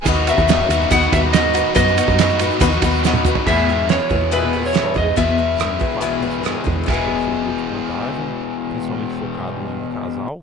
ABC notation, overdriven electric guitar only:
X:1
M:4/4
L:1/8
Q:1/4=140
K:E
V:1 name="Overdriven electric guitar"
[D,B,DF] [B,DF] [D,B,DF] [D,B,DF] [D,B,DF] [D,B,DF] [D,B,DF] [B,DF] | [D,B,DF] [B,DF] [D,B,DF] [D,B,DF] [D,B,DF] [D,B,DF] [D,B,DF] [B,DF] | [E,,B,,E,G,B,E]8 | [E,,B,,E,G,B,E]8 |
[E,,B,,E,G,B,G]8- | [E,,B,,E,G,B,G]8 |]